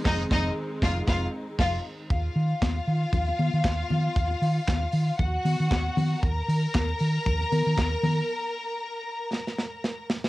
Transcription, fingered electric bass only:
X:1
M:4/4
L:1/16
Q:"Swing 16ths" 1/4=116
K:Ebdor
V:1 name="Fingered electric bass" clef=bass
F,,,2 F,,,2 z2 F,,,2 F,,,2 z2 F,,,2 z2 | E,,2 E,2 E,,2 E,2 E,,2 E, E, E,,2 E,2 | E,,2 E,2 E,,2 E,2 E,,2 E, E, E,,2 E,2 | E,,2 E,2 E,,2 E,2 E,,2 E, E, E,,2 E,2 |
z16 |]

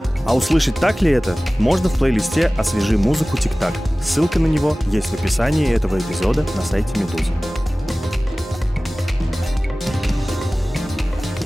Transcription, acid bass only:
X:1
M:4/4
L:1/16
Q:"Swing 16ths" 1/4=126
K:Fm
V:1 name="Acid bass" clef=bass
F,, F, F,, F,, F,,, G,, E,, F,, A,, F, F,, F,, C, F,, F,, F,,, | F,, F, F, F,, F, F,, F,, F,, F,, C, F, F,, F, E,, F, A,, | F,, F, F,, F,, F,,, G,, E,, F,, A,, F, F,, F,, C, F,, F,, F,,, | F,, F, F, F,, F, F,, F,, F,, F,, C, F, F,, F, E,, F, A,, |
F,, F, F,, F,, F,,, G,, E,, F,, A,, F, F,, F,, C, F,, F,, F,,, | F,, F, F, F,, F, F,, F,, F,, F,, C, F, F,, F, E,, F, A,, |]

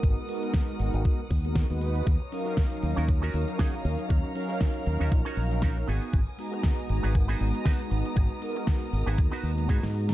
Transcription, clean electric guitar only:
X:1
M:4/4
L:1/16
Q:"Swing 16ths" 1/4=118
K:Abdor
V:1 name="Clean electric guitar"
z16 | z6 z [DEGB] z [DEGB] z2 [DEGA] z3 | z6 z [DEGB] z [DEGB] z2 [DEGB] z [CEGA]2 | z6 z [CEGA] z [CEGA] z2 [CEGc] z3 |
z6 z [CEGA] z [CEGc] z2 [CEGA] z3 |]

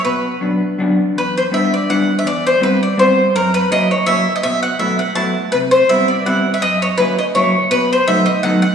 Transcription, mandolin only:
X:1
M:3/4
L:1/16
Q:"Swing" 1/4=165
K:Bm
V:1 name="Mandolin"
B8- B2 z2 | [K:Em] B2 c2 e2 d2 f3 e | d2 c2 B2 d2 c4 | ^A2 B2 ^d2 ^c2 e3 d |
e2 f2 e2 f2 a4 | B2 c2 e2 d2 f3 e | ^d2 ^c2 B2 d2 c4 | B2 c2 e2 ^d2 f2 f2 |]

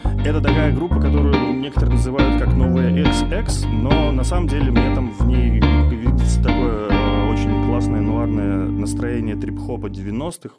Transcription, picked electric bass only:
X:1
M:4/4
L:1/16
Q:"Swing 16ths" 1/4=70
K:Gm
V:1 name="Picked electric bass" clef=bass
G,,,2 B,,, z D,,2 z2 B,,, z A,,, B,,, F,,2 F,,,2 | G,,,2 A,,,2 G,,, A,,, G,,, z B,,,2 D,, z B,,,2 F,,, z | G,,,16 |]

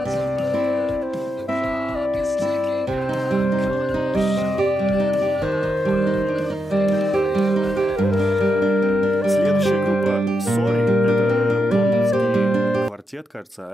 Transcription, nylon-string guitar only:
X:1
M:3/4
L:1/16
Q:1/4=71
K:C
V:1 name="Nylon-string guitar"
C,2 [CE]4 [CE]4 [CE]2 | [K:Cm] C, E G, E D E G, C G G, E G | E, E G, E D E G, E G G, E G | G,, D G, D C D G, D, G G, D G |
B,, D G, D C D G, B, G G, D G |]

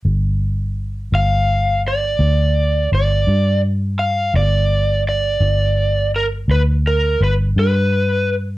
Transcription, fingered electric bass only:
X:1
M:12/8
L:1/8
Q:3/8=56
K:Gmix
V:1 name="Fingered electric bass" clef=bass
G,,,3 G,,,3 D,,2 G,,, G,,3 | G,,,3 G,,,3 D,,2 G,,, G,,3 |]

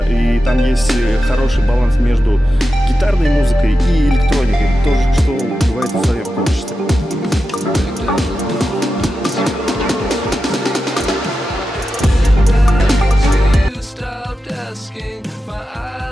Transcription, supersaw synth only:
X:1
M:4/4
L:1/16
Q:"Swing 16ths" 1/4=140
K:Gm
V:1 name="Supersaw synth"
z16 | z16 | z16 | [G,DABf]6- [G,DABf] [G,DABf]3 z [G,DABd]4- [G,DABd] |
[G,DABf]6- [G,DABf] [G,DABf]3 z [G,DABd]4- [G,DABd] | [G,DABf]6- [G,DABf] [G,DABf]3 z [G,DABd]4- [G,DABd] | [G,DABf]6- [G,DABf] [G,DABf] z8 | [G,DABf]6- [G,DABf] [G,DABf]3 z [G,DABd]4- [G,DABd] |]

